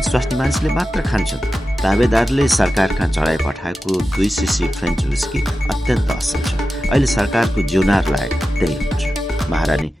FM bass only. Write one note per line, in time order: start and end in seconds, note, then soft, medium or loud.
0.06 0.15 D2 loud
0.45 0.52 D2 medium
0.94 1.01 D1 medium
1.43 1.72 A1 medium
1.78 2.33 A1 medium
2.41 2.48 D2 medium
2.90 2.97 D1 medium
3.39 3.47 D2 loud
4.00 4.08 D2 loud
4.38 4.45 D2 loud
4.87 4.94 D1 medium
5.36 5.65 A1 medium
5.72 6.27 A1 medium
6.35 6.42 D2 medium
6.84 6.91 D1 medium
7.19 7.28 C2 medium
7.82 7.89 D1 medium
7.93 8.02 D2 loud
8.31 8.38 D2 medium
8.81 8.88 D1 medium
9.30 9.59 A1 medium
9.65 9.82 A1 medium